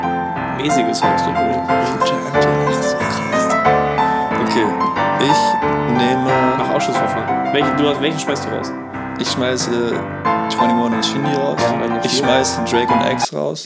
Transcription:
0.03 F3 A3 C4 G5
0.36 C2 C3
0.69 F3 A3 C4 F5
1.02 F1 F2 C5 F5 A5
1.35 F3 A3 C4 F5
1.68 C2 C3 A4 C5 F5
2.01 F3 A3 C4 C5
2.34 D2 D3 F#4 A4 D5
2.67 F#3 A3 C4 C5
2.83 D5
3.00 A1 A2
3.32 F#3 A3 C4 D#5
3.50 E5
3.65 D2 D3 C5 D5 F#5
3.98 F#3 A3 C4 A5
4.31 A1 A2
4.47 A#5
4.63 F#3 A3 C4
4.80 C6
4.96 G1 G2 D5 G5 A#5
5.29 G3 A#3 D4 A5
5.62 D2 D3
5.95 G3 A#3 D4 G5
6.28 C2 C3 E5 G5 A#5
6.61 G3 C4 E4 G5
6.79 F5
6.94 G1 G2 C5 E5 G5
7.28 G3 C4 E4 F#5
7.45 F5
7.61 C2 C3 G4 C5 E5
7.94 G3 C4 E4
8.27 G1 G2
8.61 G3 C4 E4
8.93 C2 C3
9.26 G1 G2
9.60 F1 F2
9.92 G1 G2
10.25 A1 A2 F5 A5 C6
10.58 F3 C4 F4 C5 F5 A5
10.92 A1 A2
11.23 F3 C4 F4 G5
11.57 A#1 A#2 D5 F5 A#5
11.90 F3 D4 F4 G5
12.23 F1 F2 A#4 D5 G5
12.57 F3 D4 F4
12.74 A5
12.88 B1 B2 F5 G#5 B5

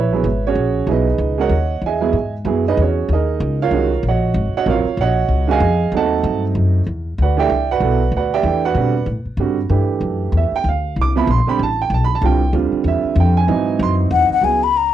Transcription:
Already playing: A#1 E4 B4 C#5 E5
0.13 F#3 B3 E4 G#4
0.24 G#1
0.47 C#4 F#4 G#4 C#5
0.55 A#1
0.87 B1 F#3 B3 E4 G#4
0.91 D#4 G#4 B4 D#5
1.18 C#2
1.38 G#3 C#4 F#4 A#4 C#5 D#5 F#5
1.49 D#2
1.82 E2
1.86 G#4 D#5 E5 G#5
2.01 F#3 B3 E4 G#4
2.13 G#2
2.45 F#2 F#3 B3 E4 G#4
2.68 D#4 G#4 B4 D#5
2.77 E2
2.82 C#4 F#4 G#4 C#5
3.09 D#2
3.13 D#4 G#4 A#4 D#5
3.40 C#2
3.62 F4 A#4 C#5 F5
3.71 C2 D#3 G#3 C#4 F#4
4.03 A#1
4.08 F#4 C#5 D#5 F#5
4.34 G#1
4.53 F#4 C#5 D#5 F#5, muted upright bass stroke
4.66 A1 F#3 C4 F4 A#4 F5
4.71 F4 C#5
4.85 muted upright bass stroke
4.97 A#1 F#5
5.01 F#4 C#5 D#5
5.29 C#2
5.47 D#3 G#3 C#4 F#4 G#4 G#5
5.51 D#5 F5
5.60 F2
5.92 D#2 F#3 A3 C4 D#4
5.97 A4 D#5 F#5 A5
6.23 G2
6.55 F#2
6.86 E2
7.18 D2 F#5
7.22 F#4 B4 D5
7.37 E3 A3 D4 G4 D5 E5 G5
7.49 C2
7.71 F#4 B4 D5 F#5
7.80 B1 F#3 B3 E4 A4
8.12 D2
8.17 F#4 B4 D5 F#5
8.34 G4 D5 E5 G5
8.43 E2 E3 A3 D4 G4
8.65 F#4 B4 D5 F#5
8.75 B2 D3 G3 C4 F#4
9.06 A2
9.25 muted upright bass stroke
9.37 G2 D3 G3 C4 F#4
9.70 G2 E3 A3 D4 G4
10.01 F#2
10.32 E2
10.37 E5
10.52 muted upright bass stroke
10.56 G5
10.64 D2
10.69 F5
10.96 C2
11.02 D6
11.15 C3 F3 B3 E4 B5
11.27 A#1 C6
11.47 D3 G3 C4 G4 B5, muted upright bass stroke
11.59 A1 A5
11.82 G5
11.90 B1
11.94 A5
12.04 B5
12.15 A5
12.22 C2 D3 G3 C4 F4
12.26 G5
12.53 D2 D3 G3 C4 F4
12.72 muted upright bass stroke
12.84 E2 E5
13.04 muted upright bass stroke
13.16 F2
13.20 G5
13.37 G#5
13.47 G#2 E3 F#3 C4 D#4
13.79 F#2 C6
14.11 E2 F#5
14.30 F#5, muted upright bass stroke
14.41 C#2 F#3 B3 E4 G#4 G#5
14.63 B5
14.77 A#5

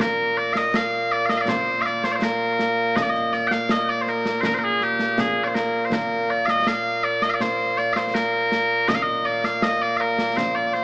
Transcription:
Already playing: A#2 A#3
0.00 A#4, concert bass drum, snare
0.37 D5
0.53 D#5 F5, snare
0.74 F5, snare
1.12 D5
1.26 D#5 F5, snare
1.37 D5 F5
1.48 C5, concert bass drum, snare
1.82 F5, snare
1.86 D5
2.04 C5, snare
2.12 C5 D5
2.22 A#4, snare
2.59 snare
2.96 D#5, concert bass drum, snare
3.03 D5
3.10 D#5
3.15 snare
3.33 D5, snare
3.47 G5, snare
3.52 F5
3.69 D#5, snare
3.89 D5
4.02 C5
4.07 A#4, snare
4.25 snare
4.41 A#4 C5, concert bass drum, snare
4.54 C5
4.58 A#4
4.64 G#4
4.81 G4, snare
4.99 snare
5.18 G#4, concert bass drum, snare
5.44 C5 D5
5.54 A#4, snare
5.85 C5
5.92 A#4, concert bass drum, snare
6.30 D5
6.46 D#5 F5, snare
6.67 F5, snare
7.04 D5
7.22 D#5, snare
7.30 F5
7.34 D5
7.40 C5, concert bass drum, snare
7.78 D5, snare
7.93 C5 F5, snare
8.07 C5
8.14 A#4, snare
8.52 snare
8.88 D#5, concert bass drum, snare
8.95 F5
9.02 D#5
9.25 D5
9.44 F5, snare
9.62 D#5, snare
9.82 D5
9.97 A#4 F5
10.18 snare
10.37 C5, concert bass drum, snare
10.55 D5
10.66 D5
10.73 C5, snare

